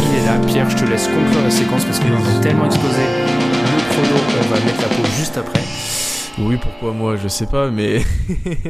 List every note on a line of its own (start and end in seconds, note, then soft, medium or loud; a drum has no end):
0.00 0.82 F1 loud
0.00 2.73 C3 medium
0.00 0.56 F3 medium
0.00 0.56 G3 medium
0.00 2.74 G3 medium
0.00 1.74 A3 medium
0.00 2.73 A3 medium
0.00 2.74 F4 medium
0.00 1.74 A4 medium
0.43 ride soft
0.86 2.22 F1 medium
0.86 ride soft
1.32 snare medium
1.55 snare medium
1.77 high tom medium
2.01 mid tom medium
2.25 2.73 F1 medium
2.25 mid tom loud
2.50 floor tom medium
2.58 5.63 A#1 medium
2.65 5.66 F2 soft
2.72 5.71 A#1 medium
2.72 5.70 D3 medium
2.72 5.71 D3 medium
2.72 5.71 A#3 medium
2.72 5.72 F4 medium
2.72 kick loud
2.72 crash medium
2.76 5.73 A#3 soft
2.76 5.72 C4 medium
2.86 5.77 F4 medium
2.93 5.80 C5 medium
3.26 snare medium
3.39 snare soft
3.52 snare medium
3.65 snare medium
3.77 snare medium
3.91 snare medium
4.04 snare medium
4.16 snare medium
4.29 snare medium
4.41 snare medium
4.54 snare medium
4.67 snare medium
4.79 snare medium
4.91 snare medium
5.04 snare medium
5.55 kick loud
5.55 crash loud